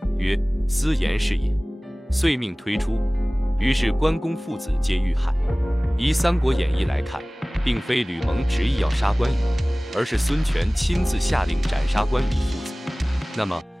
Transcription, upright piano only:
X:1
M:4/4
L:1/8
Q:"Swing 16ths" 1/4=88
K:Fm
V:1 name="Upright piano"
[A,CFG]3 [A,CFA]4- [A,CFA] | [A,CFA]3 [A,CFG]4- [A,CFG] | [B,DFB]3 [B,DFc]4- [B,DFc] | [B,DFc]3 [B,DFB]4- [B,DFB] |
[A,CFG]3 [A,CFA]4- [A,CFA] |]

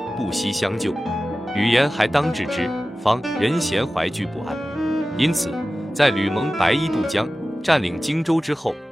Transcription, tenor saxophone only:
X:1
M:4/4
L:1/8
Q:"Swing" 1/4=237
K:Emix
V:1 name="Tenor saxophone"
z8 | z8 | [K:E] z B, G, C B,2 z2 | z =D B, E D2 z2 |
z3 C2 D2 =D- | =D2 C B, z3 E- | E F2 E3 D C | z8 |]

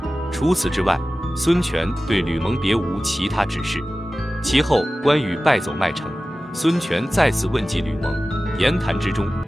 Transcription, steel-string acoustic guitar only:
X:1
M:4/4
L:1/16
Q:1/4=102
K:Alyd
V:1 name="Steel-string acoustic guitar"
[C,D]2 B,2 E,2 B,2 E,2 B,2 C D F,,2 | [F,,C]2 A,2 E,2 A,2 E,2 A,2 C2 B,,2 | [B,,C]2 A,2 D,2 A,2 D,2 A,2 B, C A,2 | [A,,E]2 C2 G,2 E2 G,2 C2 G,2 C2 |]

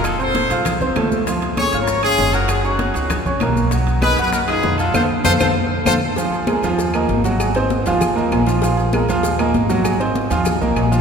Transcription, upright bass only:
X:1
M:4/4
L:1/8
Q:1/4=196
K:Bbm
V:1 name="Upright bass" clef=bass
F,,,3 C,,3 D,,2- | D,,3 A,,,3 G,,,2- | G,,,3 D,,2 C,, _C,,2- | _C,,3 ^F,,3 =F,,2 |
F,, z F,, F,, z2 F,, z | z3 E,,3 A,,,2- | A,,,3 E,,3 B,,,2- | B,,,3 E,,3 A,,,2- |
A,,,3 E,,2 C,, B,,,2 |]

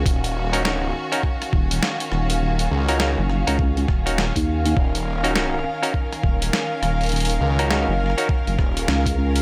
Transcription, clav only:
X:1
M:4/4
L:1/16
Q:"Swing 16ths" 1/4=102
K:Ebm
V:1 name="Clav"
z3 [DEGB] [DEGB] z2 [DEGB] z8 | z3 [DEGB] [DEGB] z2 [DEGB] z3 [DEGB] z4 | z3 [DEGB] [DEGB] z2 [DEGB] z8 | z3 [DEGB] [DEGB] z2 [DEGB] z8 |]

